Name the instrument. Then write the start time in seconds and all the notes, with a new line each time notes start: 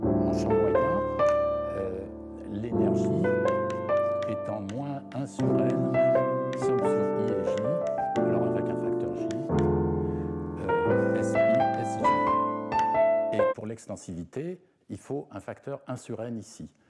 grand piano
0.02 D2 A2 F3 G3
0.06 C4 E4
0.50 A4
0.75 C5
1.19 D5
2.72 G2 B2 F3 A3
2.76 E4
3.24 B4
3.45 C5
3.89 D5
5.39 C3 G3
5.46 B2 E4
5.94 E5
6.15 C5
6.62 G4
6.78 G3 D4
6.84 A4
7.13 G4
7.30 B4
7.47 C5
7.64 D5
7.81 E5
7.98 G5
8.15 B2 F3 A3 D4
8.83 F4
9.18 E4
9.49 E2 D3 G#3
9.55 F4
10.69 A#4
10.85 A2 G3
10.90 C4 B4
11.35 E5
11.60 G5
11.99 A3 C4 D4
12.04 B5
12.27 C6
12.72 A5
12.94 E5
13.39 C5